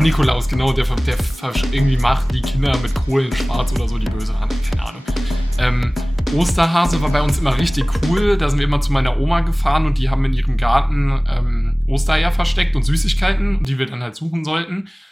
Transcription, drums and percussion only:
0.01 low bongo soft
0.01 shaker soft
0.23 kick loud
0.23 shaker medium
0.53 kick loud
0.53 low bongo medium
0.67 shaker medium
0.97 snare loud
1.11 shaker medium
1.19 kick loud
1.33 shaker soft
1.55 low bongo soft
1.55 shaker medium
1.63 snare loud
1.78 low bongo soft
1.78 shaker soft
1.99 shaker medium
2.30 kick loud
2.44 low bongo soft
2.44 shaker medium
2.66 kick medium
2.74 snare loud
2.87 shaker medium
2.96 kick loud
3.10 shaker soft
3.32 low bongo medium
3.32 shaker medium
3.40 snare loud
3.54 low bongo medium
3.54 shaker soft
3.76 kick loud
3.76 shaker medium
4.06 kick loud
4.06 low bongo medium
4.20 shaker medium
4.50 snare medium
4.64 shaker medium
4.72 kick loud
4.86 shaker soft
5.08 low bongo medium
5.08 shaker medium
5.16 snare loud
5.30 low bongo medium
5.30 shaker soft
5.52 shaker medium
5.83 kick loud
5.96 low bongo medium
5.96 shaker medium
6.19 kick medium
6.27 snare loud
6.41 shaker medium
6.49 kick loud
6.63 shaker soft
6.85 low bongo medium
6.85 shaker medium
6.93 snare loud
7.07 low bongo medium
7.07 shaker soft
7.29 kick loud
7.29 shaker medium
7.51 shaker soft
7.59 kick loud
7.59 low bongo medium
7.73 shaker medium
7.81 cross-stick medium
7.95 kick medium
7.95 cross-stick medium
8.03 snare loud
8.17 cross-stick medium
8.17 shaker medium
8.39 shaker soft
8.61 shaker soft
8.83 shaker soft
9.05 shaker soft
9.49 shaker medium
9.71 shaker soft
9.93 shaker medium
10.16 shaker soft
10.38 shaker medium
10.60 shaker soft
10.82 shaker soft
11.26 shaker medium
11.48 shaker soft
11.70 shaker medium
11.92 shaker soft
12.14 shaker soft
12.36 shaker soft
12.58 shaker soft
13.02 shaker soft
13.24 shaker soft
13.46 shaker medium

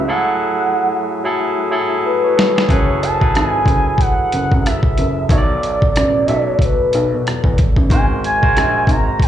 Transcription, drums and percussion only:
2.39 snare loud
2.58 snare medium
2.69 kick medium
2.69 closed hi-hat medium
3.03 closed hi-hat medium
3.21 kick medium
3.35 cross-stick loud
3.35 closed hi-hat medium
3.66 kick medium
3.66 closed hi-hat medium
3.98 kick medium
3.98 closed hi-hat medium
4.32 closed hi-hat medium
4.52 kick medium
4.66 cross-stick medium
4.66 closed hi-hat medium
4.83 kick medium
4.98 closed hi-hat medium
5.29 kick loud
5.29 closed hi-hat medium
5.63 closed hi-hat medium
5.82 kick medium
5.96 cross-stick loud
5.96 closed hi-hat medium
6.28 closed hi-hat medium
6.59 kick medium
6.59 closed hi-hat medium
6.93 closed hi-hat medium
7.27 cross-stick medium
7.27 closed hi-hat medium
7.44 kick medium
7.58 kick medium
7.58 closed hi-hat medium
7.76 kick medium
7.90 kick loud
7.90 closed hi-hat medium
8.24 closed hi-hat medium
8.43 kick medium
8.57 cross-stick loud
8.57 closed hi-hat medium
8.87 kick medium
8.87 closed hi-hat medium
9.20 kick medium
9.20 closed hi-hat medium

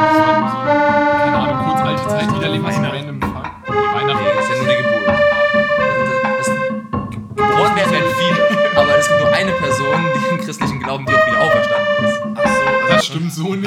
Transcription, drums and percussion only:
0.18 taiko medium
0.18 taiko low-mid loud
0.18 taiko high medium
0.33 taiko high medium
0.41 taiko high medium
0.41 high woodblock medium
0.64 taiko low-mid medium
0.64 taiko high medium
0.80 taiko high medium
0.88 taiko low-mid medium
0.88 taiko high medium
0.88 high woodblock soft
1.12 taiko medium
1.12 taiko low-mid medium
1.27 taiko high medium
1.35 taiko loud
1.35 taiko low-mid medium
1.35 taiko mid medium
1.35 taiko high medium
1.35 high woodblock medium
1.49 taiko low-mid medium
1.49 taiko mid medium
1.59 taiko low-mid medium
1.59 taiko mid medium
1.59 taiko high medium
1.74 taiko high medium
1.82 taiko low-mid medium
1.82 taiko mid medium
1.82 taiko high medium
1.82 high woodblock soft
1.95 taiko low-mid medium
1.95 taiko mid medium
2.05 taiko low-mid medium
2.05 taiko mid medium
2.05 taiko high medium
2.05 high woodblock soft
2.19 taiko low-mid medium
2.19 taiko mid medium
2.19 taiko high medium
2.28 taiko medium
2.28 taiko low-mid loud
2.28 taiko mid medium
2.28 taiko high medium
2.28 high woodblock medium
2.52 taiko low-mid loud
2.52 taiko mid medium
2.52 taiko high medium
2.66 taiko low-mid medium
2.66 taiko mid medium
2.66 taiko high medium
2.75 taiko low-mid medium
2.75 taiko mid medium
2.75 taiko high medium
2.75 high woodblock soft
3.22 taiko rim medium
3.22 taiko medium
3.22 taiko high medium
3.22 high woodblock soft
3.37 taiko high soft
3.45 taiko rim medium
3.59 taiko high soft
3.68 taiko medium
3.68 taiko low-mid medium
3.68 taiko high medium
3.68 high woodblock soft
3.82 taiko high soft
3.82 high woodblock soft
3.91 taiko low-mid medium
3.91 taiko high soft
3.91 high woodblock soft
4.05 taiko low-mid soft
4.14 taiko low-mid medium
4.14 taiko high medium
4.14 high woodblock soft
4.29 taiko high soft
4.38 taiko rim medium
4.38 taiko high medium
4.51 high woodblock soft
4.61 taiko low-mid medium
4.61 taiko high medium
4.61 high woodblock soft
4.84 taiko high medium
4.84 high woodblock soft
4.99 taiko high soft
5.07 taiko rim medium
5.07 taiko medium
5.07 taiko high medium
5.07 high woodblock soft
5.21 taiko high soft
5.31 taiko rim medium
5.31 taiko high soft
5.45 taiko high soft
5.54 taiko medium
5.54 taiko mid medium
5.54 taiko high medium
5.54 high woodblock soft
5.69 high woodblock soft
5.77 taiko medium
5.77 taiko mid medium
5.77 taiko high medium
5.77 high woodblock soft
5.92 taiko mid medium
6.00 taiko mid medium
6.00 taiko high medium
6.00 high woodblock soft
6.15 taiko high soft
6.23 taiko rim medium
6.23 taiko high medium
6.38 taiko high soft
6.38 high woodblock soft
6.46 taiko mid medium
6.46 taiko high medium
6.46 high woodblock soft
6.61 taiko high soft
6.70 taiko high medium
6.70 high woodblock soft
6.84 taiko high soft
6.93 taiko medium
6.93 taiko low-mid medium
6.93 taiko high medium
6.93 high woodblock soft
7.07 taiko low-mid medium
7.07 taiko high soft
7.17 taiko low-mid medium
7.17 taiko high soft
7.30 taiko low-mid medium
7.30 taiko high soft
7.38 taiko medium
7.38 taiko low-mid medium
7.38 taiko high medium
7.38 high woodblock soft
7.52 taiko low-mid medium
7.52 taiko high soft
7.52 high woodblock soft
7.61 taiko medium
7.61 taiko low-mid medium
7.61 high woodblock soft
7.84 taiko low-mid medium
7.84 taiko high medium
7.84 high woodblock medium
7.99 taiko low-mid medium
8.08 taiko low-mid medium
8.08 taiko high medium
8.21 taiko high soft
8.21 high woodblock soft
8.30 taiko high medium
8.30 high woodblock soft
8.54 taiko high medium
8.54 high woodblock soft
8.69 taiko high soft
8.77 taiko loud
8.77 taiko high medium
8.77 high woodblock medium
8.91 taiko low-mid medium
8.91 taiko mid medium
9.02 taiko high soft
9.13 taiko low-mid medium
9.13 taiko mid medium
9.13 taiko high soft
9.23 taiko medium
9.23 taiko low-mid loud
9.23 taiko mid medium
9.23 taiko high medium
9.23 high woodblock soft
9.37 high woodblock soft
9.46 taiko medium
9.46 taiko high soft
9.46 high woodblock soft
9.60 taiko low-mid medium
9.60 taiko mid medium
9.60 taiko high soft
9.69 taiko low-mid loud
9.69 taiko mid medium
9.69 taiko high medium
9.69 high woodblock medium
9.93 taiko rim medium
9.93 taiko high medium
10.07 taiko high soft
10.07 high woodblock soft
10.15 taiko high medium
10.15 high woodblock soft
10.29 taiko high soft
10.39 taiko high medium
10.39 high woodblock soft
10.52 taiko high soft
10.61 taiko rim medium
10.61 taiko loud
10.61 taiko high medium
10.61 high woodblock soft
10.75 taiko high soft
10.84 taiko rim medium
10.84 taiko high soft
10.99 taiko high soft
11.07 taiko medium
11.07 taiko low-mid loud
11.07 taiko high medium
11.07 high woodblock soft
11.21 high woodblock soft
11.30 taiko medium
11.30 taiko low-mid medium
11.30 taiko high medium
11.30 high woodblock soft
11.44 taiko low-mid medium
11.52 taiko low-mid loud
11.52 taiko high medium
11.52 high woodblock soft
11.69 taiko high soft
11.75 taiko rim medium
11.75 taiko high medium
11.89 taiko high soft
11.89 high woodblock soft
11.98 taiko low-mid medium
11.98 taiko high medium
11.98 high woodblock soft
12.22 taiko high medium
12.22 high woodblock soft
12.39 taiko high soft
12.44 taiko rim medium
12.44 taiko medium
12.44 taiko high medium
12.44 high woodblock soft
12.67 taiko rim medium
12.67 taiko high medium
12.83 taiko high soft
12.89 taiko medium
12.89 taiko mid loud
12.89 taiko high medium
12.89 high woodblock soft

